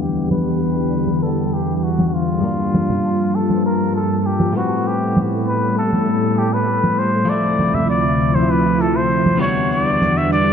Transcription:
Already playing: E2 D3 G3 B3 D4 G4 F#5
0.01 G4
0.31 B4, high conga, shaker
1.07 high conga
1.23 A4, shaker
1.54 G4, shaker
1.77 G4
1.83 F#4, shaker
1.99 high conga
2.07 F#4
2.14 F4, shaker
2.40 G2 F3 G3 A#3 A5
2.45 D4 F4
2.74 high conga, shaker
2.89 low conga
3.05 shaker
3.35 A4, shaker
3.50 high conga, shaker
3.66 A#4, shaker
3.96 A4, shaker
4.11 shaker
4.19 A4
4.26 G4, shaker
4.40 high conga
4.53 A2 G3 B3 A4
4.57 C4 E4 F#4, shaker
4.72 shaker
4.87 G4, shaker
5.03 shaker
5.17 high conga, shaker
5.33 shaker
5.47 B4, shaker
5.78 A4, shaker
5.93 high conga, shaker
6.09 shaker
6.38 G4, shaker
6.53 B4, shaker
6.69 shaker
6.84 high conga
6.99 C5, shaker
7.15 shaker
7.25 D2 F3 A3
7.29 C3 F3 C4 E4 D5, shaker
7.45 shaker
7.59 high conga, shaker
7.74 E5, low conga, shaker
7.90 D5, shaker
8.20 shaker
8.35 C5, high conga, shaker
8.51 B4, shaker
8.81 A4, shaker
8.96 C5, shaker
9.11 shaker
9.26 high conga
9.37 E2 G3 B3
9.41 E2 D3 G3 D4 F#4 C#5, shaker
9.57 shaker
9.72 D5, shaker
9.87 shaker
10.02 high conga, shaker
10.17 E5, shaker
10.33 D5, shaker

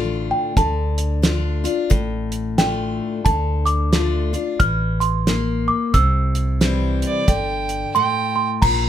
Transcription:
Already playing: A1 A2 D3 A3 D4 F4 A5
0.31 G5
0.57 D2 D3 A5, kick, closed hi-hat
0.98 closed hi-hat
1.22 D3 A3 D4 F4, snare, closed hi-hat
1.64 D4 F4, closed hi-hat
1.90 A1 A2, kick, closed hi-hat
2.32 closed hi-hat
2.58 D3 A3 D4 F4 G5, snare, closed hi-hat
3.25 D2 D3 A5, kick, closed hi-hat
3.66 D6, closed hi-hat
3.92 D3 A3 D4 F4, snare, closed hi-hat
4.33 D4 F4, closed hi-hat
4.60 A1 E3 F6, kick, closed hi-hat
5.00 C6, closed hi-hat
5.27 A#3, snare, closed hi-hat
5.68 D6
5.94 C2 C3 E6, kick, closed hi-hat
6.35 closed hi-hat
6.61 E3 G3 C4 E4, snare, closed hi-hat
7.02 closed hi-hat
7.07 D5
7.28 G1 D3 G5, kick, closed hi-hat
7.69 closed hi-hat
7.95 A2 G5 C6
8.36 C6
8.62 A#1 A#2 A#5, kick, crash

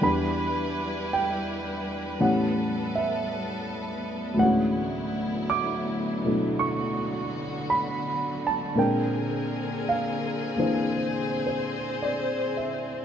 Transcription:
Already playing: G3 D4 B4
0.01 E2 E3 G3 D4 E4 G4 B5
1.13 G5
2.19 A2 E3 B3 C#4 G4 A4 F#5
2.96 E5
4.34 D2 A2 E3
4.39 D3 F#3 G#3 C#4 E4 F#5
4.45 F#4
5.50 D6
6.24 B2 F#3 A3 D4 E4
6.59 F#4 C#6
7.70 B5
8.47 A5
8.75 A#2 G#3 C4 D4 G#4 A#4 G5
9.89 F5
10.56 E3 A#3 D4 C5
10.96 C5
11.47 C5
12.02 D5
12.57 E5

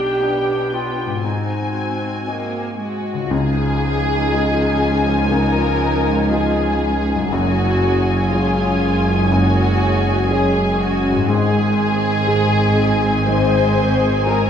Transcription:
Already playing: B1 B2 D4 G4 D5 G5
0.21 B3 D4 G4 D5
0.73 F4
1.06 G#2
1.10 D#4
1.15 F#4
1.19 C5
1.24 G#2 C4 D#4 F#4 G#5
2.27 A#3 C4 F#4 D#5
2.80 G#3 F#4
3.14 C#3
3.18 D#4
3.22 F4
3.27 G#4
3.31 C#2 C#3 F3 D#4 F4 G#4 G#5
4.32 G#3 F4 D#5
5.31 C#2 C#3 A#4
6.31 G#3 F4 G#4 D#5
7.14 F#2
7.19 C#4
7.24 F#3
7.28 G#4
7.32 F#1 F#2 G#3 C#4 F#4 G#4 G#5
8.32 G#3 F4 G#4 C#5
9.32 F#1 F#2 F#4
10.31 G#3 G#4 C#5
10.81 F#4
11.11 G#2
11.16 C4
11.20 D#4
11.24 G#3 G#4
11.29 G#1 G#2 C4 G#4 G#5
12.27 G#3 G#4 C5
13.27 G#1 G#2 C5
14.26 G#3 G#4 A#4 C5

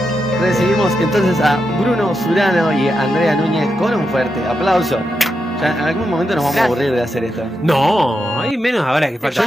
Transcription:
Already playing: C2 A3 C5 D#5
0.33 A4 C5
1.24 F4 A4
1.68 C#4 F4
2.14 C#2 A#3 F4 G#4
3.55 F#4 A#4
4.03 D#2 D#4 F#4
5.05 F2 D#4 F#4
6.12 C#4 F4
7.14 A3
8.12 A#2 C#4 C#5 F6

